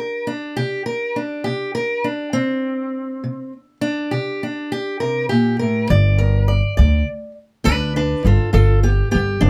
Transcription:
Already playing: steel-string acoustic guitar C3 A#4
0.27 steel-string acoustic guitar D4
0.57 steel-string acoustic guitar C3 G4
0.86 steel-string acoustic guitar A#4
1.16 steel-string acoustic guitar D4
1.44 steel-string acoustic guitar C3 G4
1.75 steel-string acoustic guitar A#4
2.04 steel-string acoustic guitar D4
2.33 steel-string acoustic guitar C3 C4
3.24 steel-string acoustic guitar C3
3.81 steel-string acoustic guitar D4
4.11 steel-string acoustic guitar C3 G4
4.43 steel-string acoustic guitar D4
4.72 steel-string acoustic guitar G4
5.00 steel-string acoustic guitar C3 A#4
5.29 steel-string acoustic guitar A#2 G4
5.59 steel-string acoustic guitar A2 A#4
5.90 upright bass G1, steel-string acoustic guitar G3 D5
6.18 steel-string acoustic guitar A#4
6.48 steel-string acoustic guitar D5
6.77 upright bass D2, steel-string acoustic guitar G3 D5
7.64 upright bass D2, steel-string acoustic guitar G3 D4 B4
7.96 steel-string acoustic guitar D4 B4
8.25 upright bass G1, steel-string acoustic guitar F4 A4
8.53 upright bass G1, steel-string acoustic guitar G3 F4 A4
8.83 steel-string acoustic guitar B3 G4
9.11 upright bass G1, steel-string acoustic guitar B3 G4
9.41 upright bass G1, steel-string acoustic guitar G3 D4

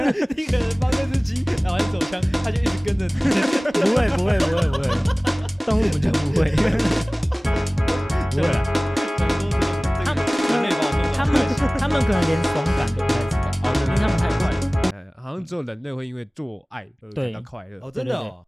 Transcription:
0.49 fingered electric bass F#1, kick, closed hi-hat
0.60 snare, closed hi-hat
0.71 closed hi-hat
0.82 kick, closed hi-hat
0.92 snare, closed hi-hat
1.04 closed hi-hat
1.14 fingered electric bass F#1, kick, closed hi-hat
1.26 closed hi-hat
1.36 closed hi-hat
1.47 snare, closed hi-hat
1.58 fingered electric bass F#1, kick, closed hi-hat
1.69 closed hi-hat
1.79 snare, closed hi-hat
1.91 closed hi-hat
2.01 snare, closed hi-hat
2.12 closed hi-hat
2.23 fingered electric bass F#1, kick, closed hi-hat
2.34 snare, closed hi-hat
2.44 closed hi-hat
2.56 kick, closed hi-hat
2.66 snare, closed hi-hat
2.77 closed hi-hat
2.88 fingered electric bass F#1, kick, closed hi-hat
3.00 closed hi-hat
3.09 closed hi-hat
3.21 snare, closed hi-hat
3.31 snare, closed hi-hat
3.37 snare, closed hi-hat
3.42 snare, closed hi-hat
3.48 snare, closed hi-hat
3.53 snare, closed hi-hat
3.65 closed hi-hat
3.75 snare, closed hi-hat
3.86 snare, closed hi-hat
3.96 fingered electric bass F#1, kick, closed hi-hat
4.08 snare, closed hi-hat
4.18 closed hi-hat
4.30 kick, closed hi-hat
4.40 snare, closed hi-hat
4.52 closed hi-hat
4.62 fingered electric bass F#1, kick, closed hi-hat
4.74 closed hi-hat
4.84 fingered electric bass F#1, closed hi-hat
4.95 snare, closed hi-hat
5.05 kick, closed hi-hat
5.17 closed hi-hat
5.27 snare, closed hi-hat
5.39 closed hi-hat
5.49 closed hi-hat
5.60 snare, closed hi-hat
5.71 fingered electric bass F#1, kick, closed hi-hat, open hi-hat
5.82 snare, closed hi-hat
5.92 closed hi-hat
6.04 closed hi-hat
6.14 snare, closed hi-hat
6.26 closed hi-hat
6.36 fingered electric bass F#1, kick, closed hi-hat
6.47 closed hi-hat
6.57 fingered electric bass A1, snare, closed hi-hat
6.69 closed hi-hat
6.79 snare, closed hi-hat
6.85 snare, closed hi-hat
6.91 snare, closed hi-hat
6.96 snare, closed hi-hat
7.01 closed hi-hat
7.13 snare, closed hi-hat
7.23 kick, closed hi-hat
7.34 snare, closed hi-hat
7.44 fingered electric bass F#1, horn section A3 C#4 E4 G#4, kick, closed hi-hat
7.56 snare, closed hi-hat
7.67 closed hi-hat
7.78 horn section A3 C#4 E4 G#4, kick, closed hi-hat
7.88 snare, closed hi-hat
7.99 closed hi-hat
8.10 fingered electric bass F#1, horn section A3 C#4 E4 F#4, kick, closed hi-hat
8.21 closed hi-hat
8.31 closed hi-hat
8.43 horn section A3 C#4 E4 G#4, snare, closed hi-hat
8.53 fingered electric bass F#1, kick, closed hi-hat
8.64 horn section A3 C#4 E4 G#4, closed hi-hat
8.75 snare, closed hi-hat
8.86 closed hi-hat
8.96 horn section A3 C#4 E4 G#4, snare, closed hi-hat
9.08 closed hi-hat
9.18 fingered electric bass F#1, horn section A3 C#4 E4 G#4, kick, closed hi-hat
9.30 snare, closed hi-hat
9.40 closed hi-hat
9.51 horn section A3 C#4 E4 G#4, kick, closed hi-hat
9.62 snare, closed hi-hat
9.73 closed hi-hat
9.83 fingered electric bass F#1, horn section A3 C#4 E4 F#4, kick, closed hi-hat
9.95 closed hi-hat
10.05 closed hi-hat
10.16 horn section A3 C#4 E4 G#4, snare, closed hi-hat
10.27 snare, closed hi-hat
10.33 snare, closed hi-hat
10.38 horn section A3 C#4 E4 G#4, snare, closed hi-hat
10.44 snare, closed hi-hat
10.49 snare, closed hi-hat
10.60 closed hi-hat
10.70 horn section A3 C#4 E4 G#4, snare, closed hi-hat
10.82 snare, closed hi-hat
10.92 fingered electric bass F#1, horn section A3 C#4 E4 G#4, kick, closed hi-hat
11.04 snare, closed hi-hat
11.14 closed hi-hat
11.25 horn section A3 C#4 E4 G#4, kick, closed hi-hat
11.36 snare, closed hi-hat
11.47 closed hi-hat
11.57 fingered electric bass F#1, horn section A3 C#4 E4 F#4, kick, closed hi-hat
11.69 closed hi-hat
11.79 fingered electric bass F#1, closed hi-hat
11.90 horn section A3 C#4 E4 G#4, snare, closed hi-hat
12.01 kick, closed hi-hat
12.12 horn section A3 C#4 E4 G#4, closed hi-hat
12.22 snare, closed hi-hat
12.34 closed hi-hat
12.44 horn section A3 C#4 E4 G#4, snare, closed hi-hat
12.55 snare, closed hi-hat
12.66 fingered electric bass F#1, horn section A3 C#4 E4 G#4, kick, closed hi-hat, open hi-hat
12.77 snare, closed hi-hat
12.88 closed hi-hat
12.99 horn section A3 C#4 E4 G#4, closed hi-hat
13.09 snare, closed hi-hat
13.21 closed hi-hat
13.31 fingered electric bass F#1, horn section A3 C#4 E4 F#4, kick, closed hi-hat
13.43 closed hi-hat
13.53 closed hi-hat
13.64 horn section A3 C#4 E4 G#4, snare, closed hi-hat
13.75 fingered electric bass C#2, snare, closed hi-hat
13.86 horn section A3 C#4 E4 G#4, kick, closed hi-hat
13.97 kick, closed hi-hat
14.08 fingered electric bass A1, snare, closed hi-hat
14.18 horn section A3 C#4 E4 G#4, kick, closed hi-hat
14.30 snare, closed hi-hat
14.40 fingered electric bass F#1, reed electric piano F#3, horn section A3 C#4 E4 G#4, kick, closed hi-hat
14.51 snare, closed hi-hat
14.62 reed electric piano C#4, closed hi-hat
14.73 horn section A3 C#4 E4 G#4, kick, closed hi-hat
14.84 reed electric piano F#3, snare, closed hi-hat

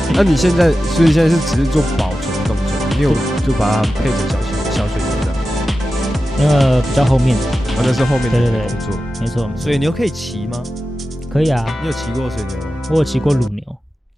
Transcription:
Already playing: analog synth bass C2, analog synth pad C3 G3 A3 E4, supersaw synth G3 C4 E4 B4 A5
0.03 closed hi-hat, cabasa
0.14 kick, snare, closed hi-hat, cabasa
0.26 analog synth bass C2, supersaw synth G3 C4 E4 B4 G5, cross-stick, closed hi-hat, cabasa
0.38 analog synth bass C2, supersaw synth G3 C4 E4 B4 D5, open hi-hat
0.49 closed hi-hat, cabasa
0.61 analog synth bass G1, analog synth pad C3 D4 G4, supersaw synth G3 C4 D4 C5 D5, kick, closed hi-hat, cabasa
0.72 closed hi-hat, cabasa
0.84 open hi-hat
0.95 analog synth bass G1, supersaw synth G3 C4 D4 C5 D5, closed hi-hat, cabasa
1.07 kick, snare, closed hi-hat, cabasa
1.19 cabasa
1.30 analog synth bass G1, supersaw synth G3 C4 D4 C5 D5, open hi-hat
1.41 closed hi-hat, cabasa
1.53 kick, closed hi-hat, cabasa
1.65 analog synth bass G1, supersaw synth G3 C4 D4 C5 D5, closed hi-hat, cabasa
1.76 analog synth bass G1, supersaw synth G3 C4 D4 C5 F5, open hi-hat
1.88 closed hi-hat, cabasa
1.99 kick, snare, closed hi-hat, cabasa
2.11 analog synth bass G1, supersaw synth G3 C4 D4 C5 E5, cross-stick, closed hi-hat, cabasa
2.22 analog synth bass G1, supersaw synth G3 C4 D4 C5 D5, open hi-hat
2.34 closed hi-hat, cabasa
2.45 analog synth bass G1, supersaw synth G3 C4 D4 C5 D5, analog synth pad C4, kick, closed hi-hat, cabasa
2.57 closed hi-hat, cabasa
2.68 open hi-hat
2.80 analog synth bass G1, supersaw synth G3 C4 D4 C5 D5, closed hi-hat, cabasa
2.91 kick, snare, closed hi-hat, cabasa
3.03 closed hi-hat, cabasa
3.15 analog synth bass G1, supersaw synth G3 C4 D4 C5 D5, open hi-hat
3.26 closed hi-hat, cabasa
3.38 kick, closed hi-hat, cabasa
3.49 analog synth bass G1, supersaw synth G3 C4 D4 C5 D5, open hi-hat, cabasa
3.60 analog synth bass G1, supersaw synth G3 C4 D4 C5 F5, open hi-hat
3.72 closed hi-hat, cabasa
3.84 kick, snare, closed hi-hat, cabasa
3.95 analog synth bass G2, supersaw synth G3 C4 D4 C5 E5, cross-stick, closed hi-hat, cabasa
4.07 analog synth bass G1, supersaw synth G3 C4 D4 C5 D5, open hi-hat
4.18 closed hi-hat, cabasa
4.30 analog synth bass A1, supersaw synth G3 C4 E4 A4 E5, analog synth pad A3 E4, kick, closed hi-hat, cabasa
4.42 closed hi-hat, cabasa
4.53 open hi-hat
4.64 analog synth bass A1, supersaw synth G3 C4 E4 A4 E5, closed hi-hat, cabasa
4.76 kick, snare, closed hi-hat, cabasa
4.88 cabasa
4.99 analog synth bass A1, supersaw synth G3 C4 E4 A4 E5, open hi-hat
5.11 closed hi-hat, cabasa
5.22 kick, closed hi-hat, cabasa
5.34 analog synth bass A1, supersaw synth G3 C4 E4 A4 E5, closed hi-hat, cabasa
5.45 analog synth bass A1, supersaw synth G3 C4 E4 A4 A5, open hi-hat
5.57 closed hi-hat, cabasa
5.68 kick, snare, closed hi-hat, cabasa
5.80 analog synth bass A1, supersaw synth G3 C4 E4 A4 G5, cross-stick, closed hi-hat, cabasa
5.91 analog synth bass A1, supersaw synth G3 C4 E4 A4 D5, open hi-hat
6.03 closed hi-hat, cabasa
6.14 analog synth bass A1, supersaw synth G3 C4 E4 A4 E5, kick, closed hi-hat, cabasa
6.26 closed hi-hat, cabasa
6.38 open hi-hat
6.49 analog synth bass A1, supersaw synth G3 C4 E4 A4 E5, closed hi-hat, cabasa
6.61 kick, snare, closed hi-hat, cabasa
6.72 closed hi-hat, cabasa
6.84 analog synth bass A1, supersaw synth G3 C4 E4 A4 E5, cross-stick, open hi-hat
6.95 closed hi-hat, cabasa
7.07 kick, closed hi-hat, cabasa
7.18 analog synth bass A1, supersaw synth G3 C4 E4 A4 E5, open hi-hat, cabasa
7.30 analog synth bass A1, supersaw synth G3 C4 E4 A4 D5, open hi-hat
7.42 closed hi-hat, cabasa
7.53 kick, snare, closed hi-hat, cabasa
7.64 analog synth bass A2, supersaw synth G3 C4 E4 A4 G5, snare, closed hi-hat, cabasa
7.76 open hi-hat
7.84 snare, closed hi-hat
7.88 cabasa
7.98 analog synth bass F1, analog synth pad C3 F3 A3 F4, clean electric guitar A3 C4 F4 C5, crash, impact, cabasa
8.22 cabasa
8.34 cabasa
8.46 cabasa
8.69 cabasa
8.80 cabasa
8.92 cabasa
9.15 cabasa
9.26 cabasa
9.38 cabasa
9.61 cabasa
9.73 cabasa
9.84 cabasa
10.07 cabasa
10.19 cabasa
10.30 cabasa
10.53 cabasa
10.65 cabasa
10.76 cabasa
10.99 cabasa
11.11 cabasa
11.22 cabasa
11.45 cabasa
11.57 cabasa
11.67 analog synth bass C2, clean electric guitar C3 G3 C4 E4 B4, analog synth pad G3 E4 B4, cabasa
11.92 cabasa
12.03 cabasa
12.15 cabasa
12.38 cabasa
12.49 cabasa
12.61 cabasa
12.84 cabasa
12.95 cabasa
13.07 cabasa
13.30 cabasa
13.42 cabasa

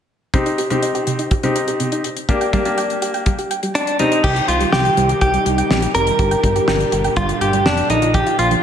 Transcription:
0.34 synth arpeggio sound C3, grand piano C4 D#4 G4, kick, closed hi-hat
0.46 synth arpeggio sound D#4, closed hi-hat
0.58 synth arpeggio sound G4, closed hi-hat
0.70 synth arpeggio sound C3, grand piano C4 D#4 G4, closed hi-hat
0.82 synth arpeggio sound D#4, closed hi-hat
0.95 synth arpeggio sound G4, closed hi-hat
1.07 synth arpeggio sound C3, closed hi-hat
1.19 synth arpeggio sound D#4, closed hi-hat
1.31 synth arpeggio sound G4, kick, closed hi-hat
1.43 synth arpeggio sound C3, grand piano C4 D#4 G4, closed hi-hat
1.56 synth arpeggio sound D#4, closed hi-hat
1.68 synth arpeggio sound G4, closed hi-hat
1.80 synth arpeggio sound C3, closed hi-hat
1.92 synth arpeggio sound D#4, closed hi-hat
2.04 closed hi-hat
2.17 closed hi-hat
2.29 grand piano A#3 D4 G4, synth arpeggio sound G4, kick, closed hi-hat
2.41 synth arpeggio sound G5, closed hi-hat
2.53 synth arpeggio sound G3, grand piano A#3 D4 G4, kick, closed hi-hat
2.65 grand piano A#3 D4 G4, synth arpeggio sound G4, closed hi-hat
2.78 synth arpeggio sound G5, closed hi-hat
2.90 closed hi-hat
3.02 synth arpeggio sound G4, closed hi-hat
3.14 synth arpeggio sound G5, closed hi-hat
3.26 synth arpeggio sound G3, kick, closed hi-hat
3.38 synth arpeggio sound G4, closed hi-hat
3.51 synth arpeggio sound G5, closed hi-hat
3.63 synth arpeggio sound G3, closed hi-hat
3.75 clean electric guitar D4, closed hi-hat
3.87 closed hi-hat
3.99 synth arpeggio sound C3, grand piano C4 D#4 G4, clean electric guitar D#4, closed hi-hat
4.12 synth arpeggio sound D#4, closed hi-hat
4.24 analog synth bass C2, string machine C3 D#3 G3 D#4 G4, synth arpeggio sound G3, clean electric guitar G4, kick, crash
4.36 synth arpeggio sound G4, closed hi-hat
4.48 analog synth bass C2, clean electric guitar F4, synth arpeggio sound G5, closed hi-hat
4.61 synth arpeggio sound G3, closed hi-hat
4.72 analog synth bass C2, clean electric guitar G4, synth arpeggio sound G4, snare
4.85 synth arpeggio sound G5, closed hi-hat
4.97 analog synth bass C2, synth arpeggio sound G3, closed hi-hat
5.09 synth arpeggio sound G4, closed hi-hat
5.21 analog synth bass C2, clean electric guitar G4, synth arpeggio sound G5, kick, closed hi-hat
5.34 synth arpeggio sound G3, closed hi-hat
5.46 analog synth bass C2, synth arpeggio sound G4, closed hi-hat
5.58 synth arpeggio sound G5, closed hi-hat
5.70 analog synth bass A#1, synth arpeggio sound G3, snare
5.82 synth arpeggio sound G4, closed hi-hat
5.95 analog synth bass F1, clean electric guitar A#4, closed hi-hat
6.07 closed hi-hat
6.19 analog synth bass G1, string machine A#2 D3 D4, synth arpeggio sound G4, kick, closed hi-hat
6.31 synth arpeggio sound G5, closed hi-hat
6.43 analog synth bass G1, synth arpeggio sound G3, kick, closed hi-hat
6.56 synth arpeggio sound G4, closed hi-hat
6.68 analog synth bass G1, synth arpeggio sound G5, snare
6.80 closed hi-hat
6.92 analog synth bass G1, synth arpeggio sound G4, closed hi-hat
7.04 synth arpeggio sound G5, closed hi-hat
7.16 analog synth bass G1, synth arpeggio sound G3, clean electric guitar F4, kick, closed hi-hat
7.29 synth arpeggio sound G4, closed hi-hat
7.41 analog synth bass G1, clean electric guitar G4, synth arpeggio sound G5, closed hi-hat
7.53 synth arpeggio sound G3, closed hi-hat
7.66 analog synth bass F1, clean electric guitar D4, snare
7.78 closed hi-hat
7.90 analog synth bass A#1, string machine A#2 F3 F4, synth arpeggio sound F3, clean electric guitar D#4, closed hi-hat
8.02 synth arpeggio sound F4, closed hi-hat
8.14 synth arpeggio sound F3, clean electric guitar G4, kick, closed hi-hat
8.26 synth arpeggio sound F4, closed hi-hat
8.39 analog synth bass A#1, clean electric guitar F4, synth arpeggio sound F5, closed hi-hat
8.51 synth arpeggio sound F3, closed hi-hat

